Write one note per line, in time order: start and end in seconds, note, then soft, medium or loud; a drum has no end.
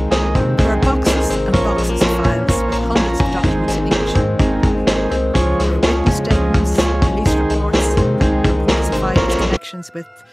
0.00 0.34 D#3 medium
0.00 0.81 G#3 soft
0.00 0.35 G#3 medium
0.00 0.35 C4 medium
0.11 0.37 C2 medium
0.11 0.58 D#3 medium
0.11 0.40 D#4 medium
0.11 0.40 G#4 medium
0.11 0.40 D#5 medium
0.11 snare medium
0.11 closed hi-hat medium
0.35 0.57 C3 medium
0.35 0.55 C3 loud
0.35 0.57 D#3 medium
0.35 0.58 G#3 medium
0.35 1.29 C4 medium
0.35 0.59 C4 medium
0.35 kick medium
0.35 closed hi-hat medium
0.58 0.78 C2 medium
0.58 0.94 C3 medium
0.58 0.94 D#3 medium
0.58 1.05 D#3 medium
0.58 0.94 G#3 medium
0.58 0.92 C4 medium
0.58 0.87 D#4 medium
0.58 0.87 G#4 medium
0.58 0.87 C5 medium
0.58 kick medium
0.58 closed hi-hat medium
0.82 1.02 C2 loud
0.82 1.59 G#3 medium
0.82 kick medium
0.82 closed hi-hat medium
0.93 1.29 D#3 medium
0.93 1.31 G#3 soft
0.93 1.30 C4 medium
1.06 1.26 C2 loud
1.06 1.53 D#3 medium
1.06 1.35 D#4 medium
1.06 1.35 G#4 medium
1.06 1.35 C5 medium
1.06 snare loud
1.06 closed hi-hat medium
1.30 1.50 G#1 loud
1.30 1.53 C3 medium
1.30 1.54 D#3 medium
1.30 1.55 G#3 medium
1.30 1.59 C4 medium
1.30 1.55 C4 medium
1.30 closed hi-hat medium
1.53 1.73 A#1 loud
1.53 1.90 A#2 medium
1.53 2.00 F3 medium
1.53 1.90 F3 medium
1.53 1.89 A#3 medium
1.53 1.88 C#4 medium
1.53 1.82 F4 loud
1.53 1.82 A#4 medium
1.53 1.82 C#5 loud
1.53 kick loud
1.53 closed hi-hat medium
1.76 1.97 A#1 loud
1.76 1.89 G#3 medium
1.76 closed hi-hat medium
1.89 2.24 F3 soft
1.89 2.71 A#3 soft
1.89 2.25 A#3 medium
1.89 2.25 C#4 medium
2.00 2.21 A#1 medium
2.00 2.47 F3 medium
2.00 2.30 F4 medium
2.00 2.30 A#4 medium
2.00 2.30 C#5 medium
2.00 snare loud
2.00 closed hi-hat medium
2.24 2.46 A#2 medium
2.24 2.45 A#2 loud
2.24 2.47 F3 medium
2.24 2.48 A#3 medium
2.24 3.18 C#4 medium
2.24 2.49 C#4 medium
2.24 kick medium
2.24 closed hi-hat medium
2.47 2.68 A#1 medium
2.47 2.84 A#2 medium
2.47 2.85 F3 medium
2.47 2.95 F3 soft
2.47 2.84 A#3 medium
2.47 2.82 C#4 medium
2.47 2.77 F4 medium
2.47 2.77 A#4 medium
2.47 2.77 C#5 medium
2.47 kick loud
2.47 closed hi-hat medium
2.72 2.92 A#1 medium
2.72 3.49 A#3 medium
2.72 closed hi-hat medium
2.83 3.19 F3 soft
2.83 3.20 A#3 soft
2.83 3.20 C#4 soft
2.95 3.16 A#1 medium
2.95 3.43 F3 soft
2.95 3.24 F4 medium
2.95 3.25 A#4 medium
2.95 3.25 C#5 medium
2.95 3.07 G#5 medium
2.95 snare loud
2.95 closed hi-hat medium
3.08 3.42 A#5 medium
3.19 3.40 G1 medium
3.19 3.42 A#2 medium
3.19 3.43 F3 medium
3.19 3.44 A#3 medium
3.19 3.49 C#4 medium
3.19 3.45 C#4 medium
3.19 kick medium
3.19 open hi-hat medium
3.43 3.63 G#1 medium
3.43 3.79 D#3 medium
3.43 3.91 D#3 medium
3.43 3.80 G#3 medium
3.43 3.79 C4 medium
3.43 3.72 D#4 medium
3.43 3.77 D#4 medium
3.43 3.72 G#4 loud
3.43 3.72 C5 loud
3.43 kick medium
3.43 closed hi-hat medium
3.68 3.88 G#1 loud
3.68 4.63 G#3 medium
3.68 snare soft
3.68 closed hi-hat medium
3.79 4.15 G#3 soft
3.79 4.15 C4 soft
3.79 4.15 D#4 medium
3.91 4.11 G#1 medium
3.91 4.38 D#3 medium
3.91 4.20 D#4 medium
3.91 4.20 G#4 medium
3.91 4.20 C5 medium
3.91 snare loud
3.91 closed hi-hat medium
4.15 4.38 G#2 medium
4.15 4.35 G#2 loud
4.15 4.38 D#3 medium
4.15 4.39 G#3 medium
4.15 5.09 C4 medium
4.15 4.40 C4 medium
4.15 4.40 D#4 medium
4.15 kick medium
4.15 closed hi-hat medium
4.39 4.59 G#1 loud
4.39 4.75 G#2 medium
4.39 4.86 D#3 medium
4.39 4.75 D#3 medium
4.39 4.76 G#3 medium
4.39 4.75 C4 medium
4.39 4.68 D#4 medium
4.39 4.73 D#4 medium
4.39 4.68 G#4 medium
4.39 4.68 A#4 medium
4.39 kick medium
4.39 closed hi-hat medium
4.63 4.83 G#1 loud
4.63 5.59 G#3 medium
4.63 kick medium
4.63 closed hi-hat medium
4.75 5.10 G#3 soft
4.75 5.11 C4 soft
4.75 5.11 D#4 medium
4.87 5.06 G#1 loud
4.87 5.35 D#3 medium
4.87 5.16 D#4 medium
4.87 5.16 G#4 medium
4.87 5.16 C5 medium
4.87 snare loud
4.87 closed hi-hat medium
5.10 5.31 C2 medium
5.10 5.34 D#3 medium
5.10 5.35 G#3 medium
5.10 5.39 C4 medium
5.10 5.35 C4 medium
5.10 5.36 D#4 medium
5.10 closed hi-hat medium
5.33 5.55 C#2 loud
5.33 5.70 C#3 medium
5.33 5.83 F3 medium
5.33 5.71 F3 medium
5.33 5.70 G#3 medium
5.33 5.69 C#4 medium
5.33 5.63 F4 loud
5.33 5.63 G#4 medium
5.33 5.63 C#5 loud
5.33 kick medium
5.33 closed hi-hat medium
5.59 5.79 C#2 loud
5.59 6.54 G#3 medium
5.59 snare soft
5.59 closed hi-hat medium
5.70 6.05 F3 soft
5.70 6.05 G#3 medium
5.70 6.06 C#4 medium
5.83 6.02 C#2 medium
5.83 6.29 F3 medium
5.83 6.11 F4 medium
5.83 6.11 G#4 medium
5.83 6.12 C#5 medium
5.83 snare loud
5.83 closed hi-hat medium
6.05 6.28 C#3 medium
6.05 6.26 C#3 medium
6.05 6.29 F3 medium
6.05 6.29 G#3 medium
6.05 6.30 C#4 medium
6.05 7.01 C#4 medium
6.05 kick medium
6.05 closed hi-hat medium
6.29 6.50 C#2 medium
6.29 6.65 C#3 medium
6.29 6.66 F3 medium
6.29 6.77 F3 medium
6.29 6.66 G#3 medium
6.29 6.64 C#4 loud
6.29 6.59 F4 medium
6.29 6.59 G#4 medium
6.29 6.59 D#5 medium
6.29 kick medium
6.29 closed hi-hat medium
6.54 6.74 C#2 loud
6.54 7.30 G#3 medium
6.54 kick medium
6.54 closed hi-hat medium
6.66 7.01 F3 soft
6.66 7.02 G#3 medium
6.66 7.01 C#4 medium
6.78 7.04 C#2 loud
6.78 7.26 F3 medium
6.78 7.07 F4 medium
6.78 7.07 G#4 medium
6.78 7.07 C#5 medium
6.78 snare loud
6.78 closed hi-hat medium
7.01 7.21 A#1 medium
7.01 7.25 C#3 medium
7.01 7.25 F3 medium
7.01 7.25 G#3 medium
7.01 7.30 C#4 medium
7.01 7.27 C#4 medium
7.01 kick medium
7.01 closed hi-hat medium
7.25 7.45 C2 loud
7.25 7.61 C3 medium
7.25 7.61 D#3 medium
7.25 7.73 D#3 medium
7.25 7.61 G#3 medium
7.25 7.54 D#4 loud
7.25 7.59 D#4 medium
7.25 7.54 G#4 loud
7.25 7.54 C5 loud
7.25 kick medium
7.25 closed hi-hat medium
7.50 7.69 C2 loud
7.50 8.44 G#3 medium
7.50 closed hi-hat medium
7.61 7.96 D#3 soft
7.61 7.97 G#3 medium
7.61 7.96 D#4 medium
7.73 7.99 C2 medium
7.73 8.21 D#3 medium
7.73 8.02 D#4 medium
7.73 8.02 G#4 medium
7.73 8.02 C5 medium
7.73 snare loud
7.73 closed hi-hat medium
7.96 8.19 C3 medium
7.96 8.17 C3 loud
7.96 8.20 D#3 medium
7.96 8.20 G#3 medium
7.96 8.91 C4 medium
7.96 8.21 D#4 medium
7.96 kick medium
7.96 closed hi-hat medium
8.20 8.40 C2 medium
8.20 8.56 C3 medium
8.20 8.56 D#3 medium
8.20 8.68 D#3 medium
8.20 8.57 G#3 medium
8.20 8.49 D#4 medium
8.20 8.54 D#4 loud
8.20 8.49 G#4 medium
8.20 8.49 C5 medium
8.20 kick medium
8.20 closed hi-hat medium
8.45 8.64 C2 medium
8.45 9.21 G#3 medium
8.45 kick medium
8.45 closed hi-hat medium
8.56 8.92 D#3 soft
8.56 8.92 G#3 soft
8.56 8.92 D#4 medium
8.68 8.88 C2 loud
8.68 9.15 D#3 medium
8.68 8.97 D#4 medium
8.68 8.97 G#4 medium
8.68 8.97 A#4 medium
8.68 snare loud
8.68 closed hi-hat medium
8.91 9.11 G#1 medium
8.91 9.14 C3 medium
8.91 9.15 D#3 medium
8.91 9.16 G#3 medium
8.91 9.21 C4 medium
8.91 9.17 D#4 medium
8.91 closed hi-hat medium
9.14 9.35 A#1 loud
9.14 9.51 A#2 medium
9.14 9.51 F3 medium
9.14 9.57 F3 medium
9.14 9.52 A#3 medium
9.14 9.50 C#4 medium
9.14 9.45 F4 loud
9.14 9.45 A#4 medium
9.14 9.45 C#5 loud
9.14 kick loud
9.14 snare medium
9.28 snare soft
9.39 9.57 A#1 loud
9.39 9.51 G#3 medium
9.39 snare soft
9.51 9.57 F3 soft
9.51 9.57 A#3 soft
9.51 9.57 A#3 medium
9.51 9.57 C#4 medium
9.51 snare soft